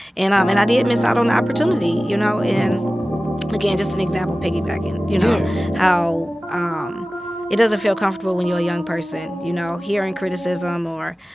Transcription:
0.36 1.70 A#2 soft
0.36 1.70 F3 soft
0.36 1.71 G#3 soft
0.36 1.71 C4 soft
0.40 1.73 D#4 soft
0.40 0.60 G#4 medium
0.85 1.53 A#4 medium
1.53 2.43 G#4 medium
1.71 3.06 A#2 soft
1.71 3.06 F3 soft
1.71 3.06 G#3 soft
1.71 3.06 C4 soft
1.71 3.06 D4 soft
2.41 2.87 F4 medium
2.87 4.83 G4 medium
3.01 4.38 D#2 soft
3.01 4.37 D#3 soft
3.07 4.40 G3 soft
3.07 4.42 C4 soft
3.12 4.43 F4 soft
4.36 5.72 F2 soft
4.36 5.73 D#3 soft
4.42 5.75 G3 soft
4.42 5.76 A3 soft
4.47 5.78 F4 soft
5.08 5.55 D#4 medium
5.55 5.76 C4 medium
5.76 6.38 D4 medium
6.43 7.06 F4 medium
7.06 7.10 E4 medium
7.12 7.79 F4 medium
7.78 8.40 E4 medium
8.44 9.13 D#4 medium
9.12 9.78 C#4 medium
9.80 10.78 C#4 medium

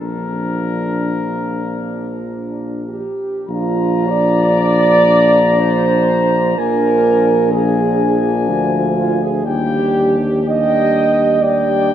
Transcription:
0.00 3.04 A#1 soft
0.00 3.04 F3 soft
0.00 2.83 D4 soft
0.00 2.25 A#4 medium
2.88 3.44 G4 medium
3.48 6.54 A#1 medium
3.48 6.54 F3 medium
3.48 6.54 D4 medium
3.48 4.07 F4 medium
3.48 6.60 A#5 medium
4.08 5.60 D5 loud
5.59 6.57 C5 medium
6.58 8.51 A#1 medium
6.58 7.51 F3 medium
6.58 7.51 D4 medium
6.58 7.51 A#4 loud
6.58 7.52 G#5 medium
7.52 9.41 F3 medium
7.52 9.27 D4 medium
7.52 8.48 G#4 medium
7.52 9.41 G#5 medium
8.50 9.47 D2 medium
8.98 9.20 F4 medium
9.21 9.45 G#4 medium
9.44 11.95 D#2 medium
9.44 10.18 G3 medium
9.44 10.45 D4 medium
9.44 10.47 G4 loud
9.44 10.18 G5 medium
10.46 11.37 G3 medium
10.46 11.40 D4 medium
10.46 11.42 D#5 loud
10.46 11.39 G5 medium
11.41 11.95 G3 medium
11.41 11.95 D4 medium
11.41 11.95 D5 medium
11.41 11.95 G5 medium

